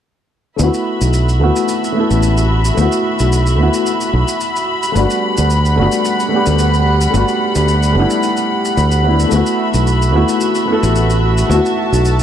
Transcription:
0.56 fingered electric bass D2, grand piano A3 B3, string section F#4 E5 B5, shaker
0.61 grand piano E4 F#4
0.74 shaker
1.01 fingered electric bass B1, shaker
1.13 shaker
1.29 shaker
1.40 fingered electric bass D2, grand piano A3 B3 E4 F#4
1.56 shaker
1.69 shaker
1.84 shaker
1.92 grand piano A3 B3
1.97 grand piano E4 A4
2.11 fingered electric bass A1, shaker
2.23 shaker
2.38 shaker
2.65 shaker
2.74 fingered electric bass D2, grand piano A3 B3, shaker
2.79 grand piano E4 F#4
2.92 shaker
3.19 fingered electric bass B1, shaker
3.33 shaker
3.47 shaker
3.56 fingered electric bass D2, grand piano A3 B3
3.61 grand piano E4 F#4
3.74 shaker
3.86 shaker
4.01 shaker
4.13 fingered electric bass B1
4.28 shaker
4.41 shaker
4.56 shaker
4.83 shaker
4.92 fingered electric bass G1, string section G3 F#5, grand piano A3 B3, shaker
4.97 grand piano D4 F#4
5.10 shaker
5.37 fingered electric bass D2, shaker
5.50 shaker
5.65 shaker
5.76 fingered electric bass G1, grand piano A3 B3 D4 F#4
5.92 shaker
6.05 shaker
6.20 shaker
6.28 grand piano A3 B3
6.33 grand piano D4 G4
6.46 fingered electric bass D2, shaker
6.59 shaker
6.74 shaker
7.01 shaker
7.10 fingered electric bass G1, grand piano A3 B3
7.14 grand piano D4 F#4, shaker
7.28 shaker
7.55 fingered electric bass D2, shaker
7.68 shaker
7.83 shaker
7.92 fingered electric bass G1, grand piano A3 B3
7.97 grand piano D4 E4
8.10 shaker
8.23 shaker
8.37 shaker
8.65 shaker
8.77 fingered electric bass D2, shaker
8.91 shaker
9.03 grand piano A3 B3 D4 E4
9.20 shaker
9.29 fingered electric bass D2, grand piano A3 B3, string section F#4 E5, shaker
9.34 grand piano E4 F#4
9.46 shaker
9.74 fingered electric bass B1, shaker
9.87 shaker
10.02 shaker
10.12 fingered electric bass D2, grand piano A3 B3 E4 F#4
10.29 shaker
10.41 shaker
10.55 shaker
10.65 grand piano A3 B3
10.70 grand piano E4 A4
10.83 fingered electric bass A1, shaker
10.96 shaker
11.10 shaker
11.38 shaker
11.47 fingered electric bass D2, grand piano A3 B3, string section A5
11.51 grand piano E4 F#4, shaker
11.66 shaker
11.92 fingered electric bass B1, shaker
12.05 shaker
12.19 shaker

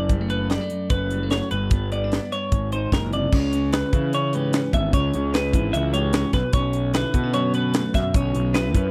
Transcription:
Already playing: picked electric bass F#1, clean electric guitar F#2 D4
0.09 clean electric guitar G3, kick, closed hi-hat
0.21 clean electric guitar A3
0.30 clean electric guitar B4, closed hi-hat
0.50 clean electric guitar G3 D5, snare, closed hi-hat
0.61 clean electric guitar A3
0.70 clean electric guitar F#2, closed hi-hat
0.90 picked electric bass F#1, clean electric guitar C#4 B4, kick, closed hi-hat
1.11 clean electric guitar G3, closed hi-hat
1.23 clean electric guitar A3
1.30 clean electric guitar F#4 C#5, snare, closed hi-hat
1.51 picked electric bass G1, clean electric guitar G2 B4, closed hi-hat
1.71 clean electric guitar B3, kick, closed hi-hat
1.92 clean electric guitar B3 D5, closed hi-hat
2.04 clean electric guitar D4
2.12 clean electric guitar B3, snare, closed hi-hat
2.32 clean electric guitar G2 C#5, closed hi-hat
2.52 picked electric bass G#1, clean electric guitar G#2, kick, closed hi-hat
2.72 clean electric guitar D#4 C5, closed hi-hat
2.92 picked electric bass F#1, clean electric guitar A#2 A#4, kick, snare, closed hi-hat
3.13 clean electric guitar C3 D5, closed hi-hat
3.32 picked electric bass C#2, clean electric guitar C#3 C#5, kick, crash
3.53 clean electric guitar C#4, closed hi-hat
3.73 clean electric guitar B4, snare, closed hi-hat
3.93 picked electric bass C#3, clean electric guitar E3 E4, kick, closed hi-hat
4.13 clean electric guitar C#4 C#5, closed hi-hat
4.33 clean electric guitar G#2 G4 B4, closed hi-hat
4.53 clean electric guitar C#4, snare, closed hi-hat
4.73 picked electric bass G#1, clean electric guitar B3 E5, kick, closed hi-hat
4.93 picked electric bass C#2, clean electric guitar C#3 C#5, kick, closed hi-hat
5.14 picked electric bass C#2, clean electric guitar C#4, closed hi-hat
5.34 clean electric guitar B4, snare, closed hi-hat
5.53 picked electric bass G#1, clean electric guitar E3 E4, kick, closed hi-hat
5.73 picked electric bass C#2, clean electric guitar C#4 E5, closed hi-hat
5.94 clean electric guitar G#2 G4 C#5, closed hi-hat
6.13 clean electric guitar C#4, snare, closed hi-hat
6.33 picked electric bass B1, clean electric guitar B2 B4, kick, snare, closed hi-hat
6.53 picked electric bass B1, clean electric guitar C#5, kick, closed hi-hat
6.57 clean electric guitar C#4
6.73 closed hi-hat
6.94 clean electric guitar D3 E4 B4, snare, closed hi-hat
7.14 picked electric bass B2, clean electric guitar B3, kick, closed hi-hat
7.23 clean electric guitar C#4
7.34 clean electric guitar F#2 F#4 C#5, closed hi-hat
7.54 clean electric guitar C#4 B4, closed hi-hat
7.74 clean electric guitar A3, snare, closed hi-hat
7.94 picked electric bass F#2, clean electric guitar B2 E5, kick, snare, closed hi-hat
8.14 picked electric bass B1, clean electric guitar C#4 C#5, kick, closed hi-hat
8.35 picked electric bass B1, closed hi-hat
8.54 clean electric guitar E4 B4, snare, closed hi-hat
8.75 picked electric bass F#2, clean electric guitar C#4, kick, closed hi-hat

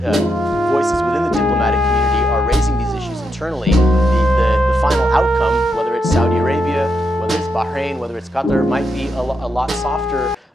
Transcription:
Already playing: upright bass F2, grand piano F#4
0.07 grand piano D#3 G#3
0.12 grand piano C4 D#4, brush sweep, snare, hi-hat pedal
0.18 muted trumpet F4, grand piano F4
0.52 upright bass G#2
0.93 upright bass E2
1.30 upright bass C2, grand piano G#3 A#3 C4 D#4, brush sweep, snare
1.35 muted trumpet G#4
2.52 upright bass A#1, brush sweep, snare, hi-hat pedal
3.67 grand piano F#3 A#3
3.71 upright bass C2, grand piano C4 D#4, muted trumpet C5, brush sweep, snare
3.77 grand piano F#4
4.90 muted trumpet A#4, brush sweep, snare, hi-hat pedal
5.72 muted trumpet A4, muted upright bass stroke
6.04 grand piano F3 A3
6.10 upright bass F2, grand piano C4 D#4, brush sweep, snare
6.16 grand piano F4
7.29 brush sweep, snare, hi-hat pedal
8.44 grand piano D#3 G#3
8.48 upright bass A#1, grand piano C4 C#4, brush sweep
8.55 grand piano F4
9.68 muted trumpet G#4, brush sweep, snare, hi-hat pedal

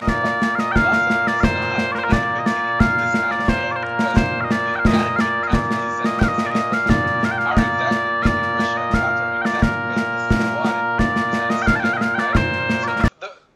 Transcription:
Already playing: bagpipes A#2 A#3
0.01 bagpipes D#5
0.07 bagpipes D5, concert bass drum, snare
0.25 snare
0.42 snare
0.55 bagpipes F5, snare
0.60 bagpipes D#5
0.72 bagpipes G5
0.76 bagpipes F5, concert bass drum, snare
0.93 snare
1.10 snare
1.27 bagpipes D5, snare
1.40 bagpipes C5 F5, concert bass drum, snare
1.61 snare
1.78 snare
1.92 bagpipes A#4 D5, snare
1.99 bagpipes C5
2.04 bagpipes A#4
2.12 bagpipes D5, concert bass drum, snare
2.39 bagpipes D#5
2.46 bagpipes D5, snare
2.80 bagpipes F5, concert bass drum, snare
2.97 snare
3.14 snare
3.31 bagpipes D5, snare
3.48 bagpipes C5, concert bass drum, snare
3.71 bagpipes D5
3.76 bagpipes C5
3.83 bagpipes A#4
3.99 snare
4.16 bagpipes C5, concert bass drum, snare
4.41 bagpipes D#5 F5
4.51 bagpipes D5, snare
4.76 bagpipes F5 G5
4.85 bagpipes D#5, concert bass drum, snare
5.16 bagpipes F5, snare
5.20 bagpipes D5
5.43 bagpipes F5
5.47 bagpipes D#5
5.53 bagpipes D5, concert bass drum, snare
5.71 snare
6.04 bagpipes D#5, snare
6.19 bagpipes G5, concert bass drum, snare
6.24 bagpipes F5
6.28 bagpipes D#5
6.38 snare
6.47 bagpipes D5 D#5
6.55 snare
6.72 bagpipes F5, snare
6.89 bagpipes D5, concert bass drum, snare
7.06 snare
7.23 bagpipes F5, snare
7.31 bagpipes G5
7.38 bagpipes F5, snare
7.51 bagpipes D#5
7.57 bagpipes D5, concert bass drum, snare
7.91 snare
8.23 bagpipes F5, concert bass drum, snare
8.27 bagpipes D5
8.42 snare
8.59 snare
8.77 bagpipes D#5
8.93 bagpipes F5, concert bass drum, snare
9.42 bagpipes D5 G5, snare
9.62 bagpipes A#4, concert bass drum, snare
9.96 snare
10.30 concert bass drum, snare
10.64 snare
10.99 bagpipes D5, concert bass drum, snare
11.16 snare
11.33 snare
11.50 bagpipes D#5, snare
11.62 bagpipes G5
11.66 bagpipes F5, concert bass drum, snare
11.75 bagpipes A5
11.80 bagpipes G5
11.84 bagpipes F5, snare
11.93 bagpipes D#5 G5
12.01 bagpipes F5, snare
12.15 bagpipes G5, snare
12.19 bagpipes D5
12.33 bagpipes C5 F5, concert bass drum, snare
12.52 snare
12.70 snare
12.84 bagpipes D5, snare
12.88 bagpipes A#4
13.01 bagpipes D5 F5, concert bass drum, snare

